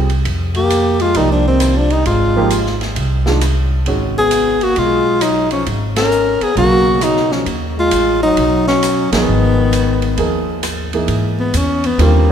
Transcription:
Already playing: C2
0.10 ride
0.25 F2, ride
0.55 A#3 G4, ride
0.70 hi-hat pedal, ride
1.00 G#3 F4, ride
1.15 C2 F3 G3 A#3 D#4 G4, ride
1.31 F3 D4
1.47 D#3 C4
1.60 cross-stick, hi-hat pedal, ride
1.77 F3 D4
1.90 G3 D#4, ride
2.05 G#1 G#3 F4, ride
2.36 F3 A#3 D#4 G4
2.50 hi-hat pedal, ride
2.66 snare
2.81 snare, ride
2.95 C2, ride
3.26 D#3 G#3 D4 F4, snare
3.41 cross-stick, hi-hat pedal, ride
3.86 G#1 D#3 G#3 C#4 F#4, ride
4.17 B3 G#4
4.31 hi-hat pedal, ride
4.61 A#3 F#4, ride
4.76 B1 G#3 F4, ride
5.21 F#3 D#4, cross-stick, hi-hat pedal, ride
5.51 F3 C#4, ride
5.66 G#1, ride
5.96 C#4 A#4, snare, ride
6.12 hi-hat pedal
6.41 B3 G#4, muted upright bass stroke, ride
6.56 B1 B2 C#3 F#3 A#3 F#4 F5, ride
7.01 F#3 D#4, cross-stick, hi-hat pedal, ride
7.16 snare
7.31 F3 C#4, snare
7.46 D#2, ride
7.78 G#3 F4
7.91 A1, hi-hat pedal, ride
8.23 F#3 D#4
8.37 B1, ride
8.67 F#3 C#4, snare
8.83 cross-stick, hi-hat pedal, ride
9.12 A#1 D#3 F3 B3 D#4 G#4 A#4, snare, ride
9.27 G#1
9.73 hi-hat pedal, ride
10.02 ride
10.17 D#2 F3 D#4 G#4 A#4, ride
10.63 cross-stick, hi-hat pedal, ride
10.93 E3 A#3 D#4 G#4, ride
11.08 G#2, ride
11.40 B3
11.54 E2 C#4, hi-hat pedal, ride
11.84 B3, ride
11.98 D#2 D3 G3 C4 F4, ride
12.02 A#3

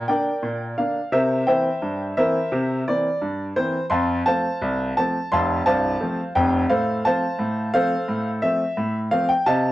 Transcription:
0.08 D3 A#3 D4 A#4 D5 G5
0.43 A#2
0.78 D3 A#3 D4 F5
1.12 C3 A#4 C5 E5
1.47 E3 A#3 C4 C5 E5 G5
1.82 G2
2.17 E3 A#3 C4 A#4 C5 E5
2.52 C3
2.88 E3 A#3 C4 D5
3.21 G2
3.56 E3 A#3 C4 C5
3.90 F2 F5 A5 C6
4.26 F3 A3 C4 C5 F5 A5
4.62 C2
4.97 F3 A3 C4 A5
5.32 F1 F2 F5 A5 C6
5.66 C1 C2 C5 F5 A5
6.01 F3 A3 C4
6.35 F1 F2 G5
6.69 A2 A4 C5 F5
7.05 F3 A3 C4 C5 F5 A5
7.39 A2
7.74 F3 A3 C4 A4 C5 F5
8.08 A2
8.42 F3 A3 C4 E5
8.77 A2
9.11 F3 A3 C4 F5
9.29 G5
9.46 C3 D#5 F5 A5

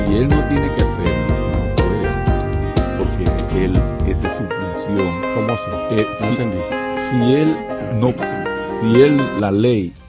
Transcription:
Already playing: G#2 C4 D#4 G#4 C5 D#5 F5
0.06 F1, closed hi-hat, floor tom
0.30 G1 G2 A#3 F4 G4 D5, kick, closed hi-hat
0.38 D#5
0.55 A#4, closed hi-hat, floor tom
0.67 D#4
0.79 G1 A#3 F4 G4 A#4, kick, snare, closed hi-hat
1.04 A#1 D#4 C5, closed hi-hat, floor tom
1.29 G1 A#3 F4 G4 D#5, kick, closed hi-hat
1.53 G1, closed hi-hat, floor tom
1.77 G1 A#3 F4 G4 A#4 C5, kick, snare, closed hi-hat
2.03 F1 G4, closed hi-hat, floor tom
2.27 G1 G2 A#3 F4 G4 D#5, kick, closed hi-hat
2.40 snare
2.53 closed hi-hat, floor tom
2.64 D#4
2.76 G1 A#3 C4 F4 G4 D#5, kick, snare, closed hi-hat
3.01 G#1 A#3, closed hi-hat, floor tom
3.26 G1 A#3 F4 G4 D#5, kick, snare, closed hi-hat
3.39 snare
3.50 G1 A#3, closed hi-hat
3.63 high tom
3.75 G1 A#3 F4 G4 D#5, kick, closed hi-hat, mid tom
3.99 G1, closed hi-hat, floor tom
4.12 floor tom
4.24 G#2 C4 F4 G#4 D5
4.32 D#5
4.51 A#4
4.61 D#4
4.73 C4 G#4 D#5
4.97 C4 C5
5.22 C4 G#4 C5 D#5
5.49 D#5
5.71 C4 D#4 G#4 D#5
5.99 D#5
6.20 G#2 C4 F4 G#4 C5 F5
6.59 D#4
6.70 C4 G#4 C5
6.96 C4 G#4
7.20 C4 G#4 D#5
7.46 A#3
7.69 C4 G#4 D#5
8.19 G2 G3 F4 D#5
8.23 G4
8.46 A#4
8.57 D#4
8.68 G3 F4 G4
8.94 C4 C5
9.17 G3 F4 C5 D#5

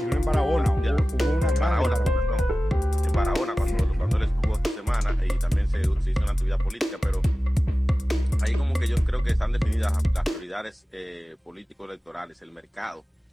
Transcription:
Already playing: F4
0.12 F1, kick, cross-stick, closed hi-hat
0.23 closed hi-hat
0.33 C2 G4, kick, closed hi-hat
0.66 C2, kick, closed hi-hat
0.77 C2
0.98 C2, kick, cross-stick
1.09 closed hi-hat
1.20 B4, finger snap, snare
1.41 C2 C5, closed hi-hat
1.49 closed hi-hat
1.56 closed hi-hat
1.74 E2
1.85 B4, cross-stick, closed hi-hat
1.90 C2
1.96 closed hi-hat
2.06 D1 C5, kick, closed hi-hat
2.28 A1
2.38 D1 B4, kick, closed hi-hat
2.49 A4
2.60 A1
2.71 D2 G4, kick, cross-stick
2.82 closed hi-hat
2.93 closed hi-hat
2.98 closed hi-hat
3.03 closed hi-hat
3.09 closed hi-hat
3.14 D1 F4, kick
3.25 closed hi-hat
3.35 finger snap, snare
3.57 D1, kick, cross-stick, open hi-hat
3.68 closed hi-hat
3.79 E1, kick, closed hi-hat
4.01 B2
4.11 E1, kick, closed hi-hat
4.22 E1
4.44 E1, kick, cross-stick
4.54 closed hi-hat
4.65 finger snap, snare
4.87 E1, closed hi-hat
4.94 closed hi-hat
5.01 closed hi-hat
5.30 cross-stick, closed hi-hat
5.41 closed hi-hat
5.52 F1, kick, closed hi-hat
5.73 F2
5.84 F1, kick, closed hi-hat
6.16 F1, kick, cross-stick
6.27 closed hi-hat
6.38 closed hi-hat
6.70 closed hi-hat
6.81 finger snap, snare
7.03 F1, kick, cross-stick, closed hi-hat
7.13 closed hi-hat
7.24 C2, kick, closed hi-hat
7.57 C2, kick, closed hi-hat
7.67 C2
7.89 C2, kick, cross-stick
8.00 closed hi-hat
8.10 finger snap, snare
8.32 C2, closed hi-hat
8.39 closed hi-hat
8.47 closed hi-hat
8.64 E2
8.75 cross-stick, closed hi-hat
8.81 C2
8.86 closed hi-hat
8.97 D1, kick, closed hi-hat
9.18 A1
9.29 D1, kick, closed hi-hat
9.51 A1
9.62 D2, kick, cross-stick
9.72 closed hi-hat
9.83 closed hi-hat
9.89 closed hi-hat
9.94 closed hi-hat
9.99 closed hi-hat
10.05 D1, kick
10.16 closed hi-hat
10.26 finger snap, snare

